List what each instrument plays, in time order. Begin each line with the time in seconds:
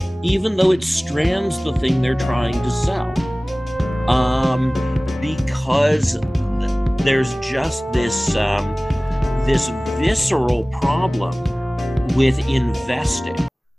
Already playing: upright bass F2, trombone G#3, flugelhorn G#4
0.28 kick, closed hi-hat
0.61 upright bass E2, snare, closed hi-hat
0.93 trombone F3, flugelhorn F4, open hi-hat
1.11 closed hi-hat
1.25 upright bass D#2, kick, closed hi-hat
1.58 closed hi-hat
1.76 kick
1.88 upright bass C2, trombone F#3, flugelhorn F#4, snare, closed hi-hat
2.20 upright piano F#3 A#3 C#4 D#4 F5, closed hi-hat
2.52 upright bass A#1, trombone G#3, flugelhorn G#4, closed hi-hat
2.83 kick, closed hi-hat
2.94 trombone F#3, flugelhorn F#4
3.16 upright bass A#1, trombone A#3, flugelhorn A#4, snare, closed hi-hat
3.43 trombone B3, flugelhorn B4
3.48 trombone C4, flugelhorn C5, closed hi-hat
3.67 closed hi-hat
3.80 upright bass A1, upright piano G3 A3 C4 D#4 A4, kick, closed hi-hat
4.12 kick, closed hi-hat
4.43 upright bass C2, snare, closed hi-hat
4.75 upright piano F#3 A3 C4 D4 A4, closed hi-hat
4.96 kick
5.07 upright bass D2, upright piano F#3 A3 C4 D4 A4, closed hi-hat
5.38 upright bass C2, kick, closed hi-hat
5.71 upright bass G#1, snare
5.91 snare
6.02 trombone F3, flugelhorn F4, mid tom
6.23 floor tom
6.35 upright bass G1, kick, closed hi-hat
6.68 closed hi-hat
6.87 kick
6.98 upright bass A#1, trombone G3, upright piano G3 A#3 D4 F4 A4, flugelhorn G4, snare, closed hi-hat
7.30 closed hi-hat
7.63 upright bass D2, trombone A3, flugelhorn A4, closed hi-hat
7.93 upright piano G3 A#3 D4 F4 C5, kick, closed hi-hat
8.05 trombone A#3, flugelhorn A#4
8.26 upright bass F#1, trombone G3, flugelhorn G4, snare, closed hi-hat
8.57 trombone A3, flugelhorn A4, closed hi-hat
8.77 closed hi-hat
8.90 upright bass F1, kick, closed hi-hat
9.10 snare
9.22 upright piano A3 C4 D#4 F4 G4, kick, closed hi-hat
9.54 upright bass D2, snare, closed hi-hat
9.86 upright piano A3 C4 D#4 F4 A4, closed hi-hat
10.07 kick
10.18 upright bass C2, closed hi-hat
10.49 kick, closed hi-hat
10.82 upright bass B1, upright piano A3 C4 D#4 F4 A4, snare, closed hi-hat
11.13 trombone F3, flugelhorn F4, closed hi-hat
11.32 closed hi-hat
11.46 upright bass A#1, kick, closed hi-hat
11.77 upright piano A#3 C4 D4 F4 G4, closed hi-hat
11.97 kick
12.05 trombone F#3, flugelhorn F#4
12.09 upright bass C2, trombone G3, flugelhorn G4, snare, closed hi-hat
12.41 trombone A#3, flugelhorn A#4, closed hi-hat
12.74 upright bass F2, closed hi-hat
13.04 upright piano A#3 C4 D4 F4 G4, kick, closed hi-hat
13.37 upright bass B1, snare, closed hi-hat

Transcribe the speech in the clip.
even though it strands the thing they're trying to sell. Um, because th- there's just this um, this visceral problem with investing